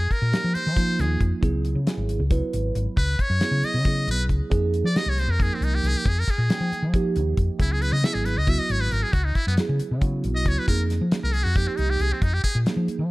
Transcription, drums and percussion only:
0.11 kick, closed hi-hat
0.33 snare, closed hi-hat
0.55 closed hi-hat
0.76 kick, snare, closed hi-hat
0.99 snare, closed hi-hat
1.21 kick, closed hi-hat
1.43 kick, closed hi-hat
1.65 closed hi-hat
1.87 snare, closed hi-hat
2.09 closed hi-hat
2.31 kick, closed hi-hat
2.53 closed hi-hat
2.75 closed hi-hat
2.97 kick, closed hi-hat
3.19 kick, closed hi-hat
3.41 snare, closed hi-hat
3.63 closed hi-hat
3.85 kick, closed hi-hat
4.07 closed hi-hat
4.29 kick, closed hi-hat
4.51 kick, closed hi-hat
4.74 closed hi-hat
4.96 snare, closed hi-hat
5.18 snare, closed hi-hat
5.40 kick, closed hi-hat
5.62 closed hi-hat
5.84 snare, closed hi-hat
6.06 kick, closed hi-hat
6.28 kick, closed hi-hat
6.50 snare, closed hi-hat
6.73 closed hi-hat
6.94 kick, closed hi-hat
7.16 closed hi-hat
7.37 kick, closed hi-hat
7.60 kick, closed hi-hat
7.82 closed hi-hat
8.04 snare, closed hi-hat
8.25 snare, closed hi-hat
8.47 kick, closed hi-hat
8.69 closed hi-hat
8.91 closed hi-hat
9.13 kick, closed hi-hat
9.35 kick, closed hi-hat
9.57 snare, closed hi-hat
9.80 closed hi-hat
10.01 kick, closed hi-hat
10.24 closed hi-hat
10.45 kick, snare, closed hi-hat
10.68 kick, closed hi-hat
10.90 snare, closed hi-hat
11.12 snare, closed hi-hat
11.34 closed hi-hat
11.56 kick, closed hi-hat
11.77 closed hi-hat
11.99 closed hi-hat
12.22 kick, closed hi-hat
12.44 kick, closed hi-hat
12.66 snare, closed hi-hat
12.88 closed hi-hat

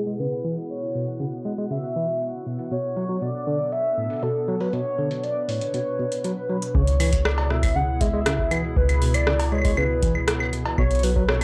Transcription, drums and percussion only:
0.07 closed hi-hat
0.19 closed hi-hat
0.57 open hi-hat
0.70 closed hi-hat
0.95 open hi-hat
1.08 closed hi-hat
1.20 closed hi-hat
1.45 open hi-hat
1.58 closed hi-hat
1.71 closed hi-hat
2.08 closed hi-hat
2.21 closed hi-hat
2.59 closed hi-hat
2.71 closed hi-hat
2.97 open hi-hat
3.22 closed hi-hat
3.72 closed hi-hat
4.10 closed hi-hat
4.13 closed hi-hat
4.16 closed hi-hat
4.19 closed hi-hat
4.23 closed hi-hat
4.60 open hi-hat
4.73 closed hi-hat
5.11 closed hi-hat
5.23 closed hi-hat
5.49 open hi-hat
5.61 closed hi-hat
5.74 closed hi-hat
6.12 closed hi-hat
6.24 closed hi-hat
6.62 closed hi-hat
6.75 kick
6.87 closed hi-hat
7.00 open hi-hat, claves
7.13 kick, closed hi-hat
7.25 cross-stick, claves
7.38 cowbell
7.50 cross-stick
7.63 kick, open hi-hat, claves
8.01 kick, closed hi-hat
8.26 cross-stick, closed hi-hat, claves
8.39 kick
8.51 closed hi-hat, claves
8.77 kick
8.89 closed hi-hat, claves
9.02 open hi-hat
9.14 closed hi-hat, claves
9.27 cross-stick
9.40 open hi-hat, cowbell
9.52 claves
9.55 claves
9.58 claves
9.62 kick, open hi-hat, claves
9.77 claves
10.03 kick, closed hi-hat
10.15 claves
10.28 cross-stick, closed hi-hat
10.40 claves
10.53 closed hi-hat
10.65 cowbell
10.78 kick, claves
10.91 closed hi-hat
10.95 closed hi-hat
10.99 closed hi-hat
11.03 open hi-hat
11.16 kick
11.29 cross-stick

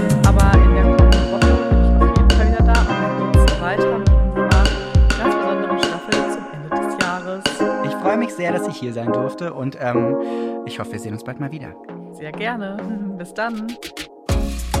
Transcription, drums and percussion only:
0.10 mid tom, shaker
0.24 closed hi-hat, mid tom, shaker
0.40 floor tom, shaker
0.53 kick
0.99 kick
1.12 cross-stick
1.42 cross-stick
2.16 kick
2.30 cross-stick
2.75 cross-stick
3.34 kick
3.48 cross-stick
4.07 kick
4.51 kick, cross-stick
4.65 cross-stick
4.95 kick
5.10 cross-stick
5.83 cross-stick
6.12 cross-stick
7.01 cross-stick
7.46 cross-stick

